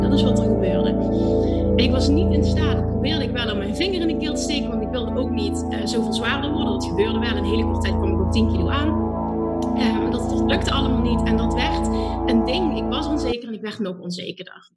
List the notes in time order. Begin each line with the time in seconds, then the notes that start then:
Already playing: A1 E2 A2 G3 D4 A4
3.25 A1 A3
3.30 E2
4.55 E4
7.54 A3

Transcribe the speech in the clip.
Dat is wat er gebeurde. En ik was niet in staat, dat probeerde ik wel om mijn vinger in de keel te steken, want ik wilde ook niet uh, zoveel zwaarder worden. Dat gebeurde wel. Een hele korte tijd kwam ik op 10 kilo aan. Um, dat, lukte allemaal niet. En dat werd een ding. Ik was onzeker en ik werd nog onzekerder.